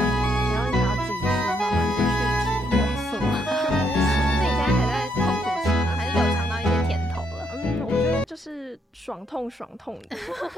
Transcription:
Already playing: bandoneon G#4 G#5, violin B5
0.00 double bass B1, string section B3 E4 G#4
0.23 violin C#6
0.66 violin C#6
0.71 double bass B1, nylon-string guitar B2 F#3 B3 D#4 F#4, string section B3 D#4 F#4, bandoneon B4 B5, violin B5
0.98 bandoneon E4 E5
1.21 double bass F#1, nylon-string guitar B2 F#3 B3 D#4 F#4, string section B3 D#4 F#4
1.25 bandoneon D#4 D#5
1.48 bandoneon F#4 F#5
1.60 bandoneon G#4 G#5
1.71 double bass E2, nylon-string guitar B2 E3 G#3 B3 E4, string section B3 E4 G#4, violin B5
1.97 double bass B1, nylon-string guitar B2 E3 G#3 B3 E4, string section B3 E4 G#4
2.46 bandoneon A4 A5
2.70 double bass C#2, nylon-string guitar C#3 G#3 B3 F4 G#4, string section B3 C#4 F4, bandoneon B4 B5, violin G#5
2.95 bandoneon C#4 C#5
3.19 double bass G#1, nylon-string guitar C#3 G#3 B3 F4 G#4, string section B3 C#4 F4, bandoneon B3 B4, violin G#5
3.47 bandoneon D#4 D#5
3.69 double bass F#1, nylon-string guitar C#3 F#3 A3 C#4 F#4, string section A3 C#4 F#4, bandoneon D#4 D#5, violin A5
3.93 double bass C#2, nylon-string guitar C#3 F#3 A3 C#4 F#4, string section A3 C#4 F#4, bandoneon C#4 C#5
4.43 bandoneon B3 B4
4.66 double bass B1, nylon-string guitar B2 F#3 B3 D#4 F#4, string section B3 D#4 F#4, violin B5
4.93 bandoneon G#4 G#5
5.15 double bass F#1, nylon-string guitar B2 F#3 B3 D#4 F#4, string section B3 D#4 F#4
5.19 bandoneon G#4 G#5
5.43 bandoneon F#4 F#5
5.55 bandoneon E4 E5
5.65 double bass E2, nylon-string guitar E3 G#3 B3, string section B3 E4 G#4, bandoneon G#4 B4 E5, violin G#5
6.13 double bass E2, nylon-string guitar E3 G#3 B3, string section B3 E4 G#4, bandoneon G#4 B4 E5
6.64 double bass E2, nylon-string guitar E3 G#3 B3, string section B3 E4 G#4, bandoneon G#4 B4 E5, violin F#5
7.15 violin E5
7.62 double bass A1, nylon-string guitar E3 G#3 C#4 E4, string section A3 C#4 G#4
7.88 double bass E1, nylon-string guitar E3 G#3 C#4 E4, string section A3 C#4 G#4, violin B4
8.13 violin C#5

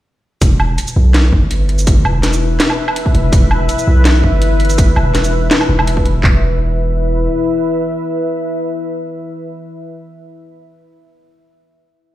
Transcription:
0.41 808-style bass E1, ambient pad E4 B4 E5, kick, closed hi-hat, shaker
0.60 low woodblock
0.78 closed hi-hat, shaker
0.88 shaker
0.96 808-style bass B1
1.14 snare, closed hi-hat
1.32 808-style bass G1, kick
1.51 closed hi-hat
1.69 closed hi-hat
1.79 shaker
1.87 kick, closed hi-hat, shaker
2.05 808-style bass E1, low woodblock
2.23 snare, closed hi-hat, shaker
2.33 shaker
2.60 snare, closed hi-hat
2.70 low woodblock
2.88 low woodblock
2.96 closed hi-hat
3.06 kick
3.15 808-style bass E1, closed hi-hat
3.32 808-style bass E1, kick, closed hi-hat, shaker
3.51 low woodblock
3.69 closed hi-hat, shaker
3.79 shaker
3.88 808-style bass B1
4.05 snare, closed hi-hat
4.24 808-style bass G1, kick
4.42 closed hi-hat
4.60 closed hi-hat
4.65 closed hi-hat
4.70 closed hi-hat, shaker
4.74 closed hi-hat
4.78 kick, closed hi-hat, shaker
4.96 808-style bass E1, low woodblock
5.15 snare, closed hi-hat, shaker
5.24 shaker
5.51 snare, closed hi-hat
5.61 low woodblock
5.69 808-style bass E1
5.79 low woodblock
5.87 closed hi-hat
5.97 kick
6.05 closed hi-hat
6.24 808-style bass E1, ambient pad E4 B4 E5, kick, clap

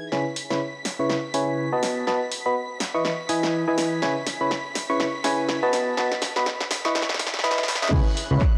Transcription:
Already playing: violin section G#6
0.12 fm electric piano C#3 E4 B4 C#5 G#5, violin section B6, snare
0.36 open hi-hat
0.50 fm electric piano C#3 E4 B4 C#5 B5, snare
0.85 snare, open hi-hat
0.99 fm electric piano C#3 E4 B4 C#5 C#6
1.10 snare
1.34 fm electric piano C#3 E4 B4 C#5 G#5, open hi-hat
1.72 fm electric piano B3 F#4 B4 D#5 A5
1.83 snare, open hi-hat
2.07 fm electric piano B3 F#4 B4 D#5 A5, snare
2.32 open hi-hat
2.46 fm electric piano B3 F#4 B4 D#5 B5
2.80 snare, open hi-hat
2.94 fm electric piano E3 E4 B4 D#5 C#6
3.05 snare
3.29 fm electric piano E3 E4 B4 D#5 G#5, open hi-hat
3.43 snare
3.68 fm electric piano E3 E4 B4 D#5 G#5
3.78 snare, open hi-hat
4.02 fm electric piano C#3 E4 B4 C#5 G#5, snare
4.27 snare, open hi-hat
4.41 fm electric piano C#3 E4 B4 C#5 B5
4.51 snare
4.75 snare, open hi-hat
4.90 fm electric piano C#3 E4 B4 C#5 C#6
5.00 snare
5.24 fm electric piano C#3 E4 B4 C#5 G#5, snare, open hi-hat
5.49 snare
5.63 fm electric piano B3 F#4 B4 D#5 A5
5.73 snare, open hi-hat
5.97 fm electric piano B3 F#4 B4 D#5 A5, snare
6.12 snare
6.22 snare, open hi-hat
6.36 fm electric piano B3 F#4 B4 D#5 B5, snare
6.46 snare
6.61 snare
6.71 snare, open hi-hat
6.85 fm electric piano E3 E4 B4 D#5 C#6, snare
6.95 snare
7.02 snare
7.09 snare
7.14 snare
7.19 snare, open hi-hat
7.27 snare
7.34 snare
7.39 snare
7.44 fm electric piano E3 E4 B4 D#5 B5, snare
7.51 snare
7.58 snare
7.63 snare
7.68 snare, open hi-hat
7.75 snare
7.82 fm electric piano C#3 E4 B4 D#5 B5, snare
7.87 snare
7.92 fm bass C#2, fm electric piano C#3 E4 B4 C#5 G#5, violin section F#6, kick, crash
8.17 open hi-hat
8.31 fm bass C#2, fm electric piano C#3 E4 B4 C#5 B5
8.41 kick, clap

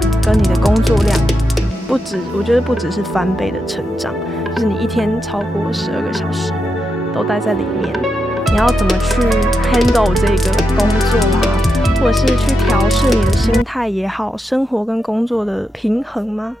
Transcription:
Already playing: analog synth pad A3, synth texture E4 E5
0.01 analog synth bass A1, synth pluck G3, analog synth pad G3 C#4, synth keys E4, closed hi-hat
0.13 closed hi-hat
0.23 kick, closed hi-hat
0.29 kick
0.34 synth pluck C#3, kick, cross-stick, closed hi-hat
0.39 kick
0.45 synth pluck B3, closed hi-hat
0.55 synth pluck G3, closed hi-hat
0.66 kick, closed hi-hat
0.76 closed hi-hat
0.87 synth pluck C#3, snare, closed hi-hat
0.97 synth pluck B3, kick, closed hi-hat
1.00 snare, closed hi-hat
1.03 closed hi-hat
1.05 synth pluck C#3, snare, closed hi-hat
1.08 closed hi-hat
1.11 closed hi-hat
1.13 snare, closed hi-hat
1.16 closed hi-hat
1.18 synth pluck C#3, closed hi-hat
1.29 snare, closed hi-hat
1.40 synth pluck C#3, closed hi-hat
1.50 closed hi-hat
1.57 synth pluck F#3, snare
1.71 analog synth pad E2 E3 G3 B3 B4, synth texture A4 A5, closed hi-hat
2.14 cross-stick
2.77 cross-stick
3.40 analog synth pad F2 A4
4.46 cross-stick
4.57 cross-stick
4.99 cross-stick
5.09 analog synth pad F#2 A3 C#4 F#4
5.41 cross-stick
6.15 cross-stick
6.78 analog synth pad A2 G3 B3
7.84 cross-stick
7.95 cross-stick
8.03 synth keys C#5
8.37 cross-stick
8.46 analog synth bass E1, synth pluck E3, analog synth pad G3 B3 E4, synth texture B4 B5, synth keys E5, kick, closed hi-hat
8.58 synth pluck B4, cross-stick, closed hi-hat
8.67 synth pluck E4, synth keys D#5, closed hi-hat
8.79 closed hi-hat
8.90 snare, closed hi-hat
9.00 synth pluck E3, closed hi-hat
9.11 synth pluck B4, cross-stick, closed hi-hat
9.21 synth pluck E4, closed hi-hat
9.30 synth keys C#5, closed hi-hat
9.43 closed hi-hat
9.53 synth pluck E3, closed hi-hat
9.64 synth pluck B4, closed hi-hat
9.73 synth pluck E4, synth keys B4, cross-stick, snare, closed hi-hat
9.81 kick, snare, closed hi-hat
9.88 snare
9.95 closed hi-hat
10.06 synth pluck E3, closed hi-hat
10.15 analog synth bass F1, analog synth pad F3 C4 E4 G4 A4 B4, synth pluck C4, synth keys A4, closed hi-hat
10.27 synth pluck A3, cross-stick, closed hi-hat
10.38 closed hi-hat
10.40 closed hi-hat
10.43 closed hi-hat
10.45 closed hi-hat
10.48 closed hi-hat
10.53 synth keys G4, closed hi-hat
10.59 synth pluck E3, snare
10.69 synth pluck C4, closed hi-hat
10.80 synth pluck A3, closed hi-hat
10.90 closed hi-hat
10.96 synth keys G4, cross-stick
11.01 closed hi-hat
11.06 synth keys A4
11.11 synth pluck E3, synth keys G4, closed hi-hat
11.22 synth pluck C4, closed hi-hat
11.33 synth pluck A3, closed hi-hat
11.42 synth keys D5, cross-stick, snare, closed hi-hat
11.54 closed hi-hat
11.59 closed hi-hat
11.64 synth pluck E3, kick, closed hi-hat
11.69 closed hi-hat
11.75 synth pluck C4, closed hi-hat
11.84 analog synth bass F#1, analog synth pad A3 F#4, synth pluck A3, synth keys E5, kick, closed hi-hat
11.96 closed hi-hat
12.05 synth keys D#5
12.17 synth pluck C#3, closed hi-hat
12.28 synth pluck E4, snare, closed hi-hat
12.38 synth pluck A3, closed hi-hat
12.41 closed hi-hat
12.44 closed hi-hat
12.46 closed hi-hat
12.49 closed hi-hat
12.59 cross-stick, closed hi-hat
12.62 cross-stick
12.65 cross-stick
12.67 synth pluck C#3, synth keys C#5, cross-stick, closed hi-hat
12.80 synth pluck E4, closed hi-hat
12.91 synth pluck A3, closed hi-hat
12.94 closed hi-hat
12.96 closed hi-hat
12.99 closed hi-hat
13.02 closed hi-hat
13.04 closed hi-hat
13.07 closed hi-hat
13.10 snare, closed hi-hat
13.12 closed hi-hat
13.23 synth pluck C#3, kick, cross-stick, closed hi-hat
13.26 kick, closed hi-hat
13.30 closed hi-hat
13.33 synth pluck E4, kick, closed hi-hat
13.37 kick, closed hi-hat
13.40 closed hi-hat
13.44 synth pluck A3, closed hi-hat
13.53 analog synth bass A1, analog synth pad C#4 G4, synth keys B4, closed hi-hat

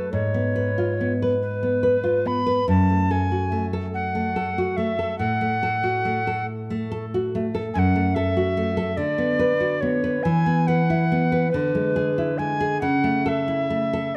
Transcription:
Already playing: nylon-string guitar A4, recorder B4
0.13 nylon-string guitar G#2, recorder C#5
0.34 nylon-string guitar B3
0.56 nylon-string guitar B4
0.78 nylon-string guitar F4
1.01 nylon-string guitar B3
1.22 nylon-string guitar B4
1.42 recorder B4
1.63 nylon-string guitar B3
1.83 nylon-string guitar B4
2.04 nylon-string guitar F4
2.25 nylon-string guitar B3, recorder B5
2.46 nylon-string guitar B4
2.68 nylon-string guitar F#2, recorder A5
2.90 nylon-string guitar A3
3.11 nylon-string guitar A4, recorder G#5
3.32 nylon-string guitar F#4
3.52 nylon-string guitar A3
3.73 nylon-string guitar A4
3.94 recorder F#5
4.15 nylon-string guitar A3
4.36 nylon-string guitar A4
4.58 nylon-string guitar F#4
4.77 nylon-string guitar A3, recorder E5
4.99 nylon-string guitar A4
5.19 nylon-string guitar A2, recorder F#5
5.41 nylon-string guitar A3
5.63 nylon-string guitar A4
5.84 nylon-string guitar F#4
6.05 nylon-string guitar A3
6.27 nylon-string guitar A4
6.70 nylon-string guitar A3
6.92 nylon-string guitar A4
7.14 nylon-string guitar F#4
7.35 nylon-string guitar A3
7.55 nylon-string guitar A4
7.74 nylon-string guitar F#2, recorder G#5
7.79 recorder F#5
7.96 nylon-string guitar A3
8.15 nylon-string guitar A4, recorder E5
8.37 nylon-string guitar F#4
8.57 nylon-string guitar A3
8.77 nylon-string guitar A4
8.97 nylon-string guitar D3, recorder D5
9.18 nylon-string guitar B3
9.39 nylon-string guitar B4
9.60 nylon-string guitar F#4
9.81 nylon-string guitar B3, recorder C#5
10.04 nylon-string guitar B4
10.23 nylon-string guitar E3, recorder G#5
10.46 nylon-string guitar B3
10.67 nylon-string guitar B4, recorder F#5
10.90 nylon-string guitar E4
11.12 nylon-string guitar B3
11.32 nylon-string guitar B4
11.51 nylon-string guitar D3, recorder B4
11.75 nylon-string guitar G#3
11.96 nylon-string guitar G#4
12.18 nylon-string guitar E4
12.38 nylon-string guitar G#3, recorder G#5
12.60 nylon-string guitar G#4
12.81 nylon-string guitar C#3, recorder F#5
13.04 nylon-string guitar A3
13.25 nylon-string guitar A4, recorder E5 F#5
13.48 nylon-string guitar E4
13.70 nylon-string guitar A3
13.93 nylon-string guitar A4

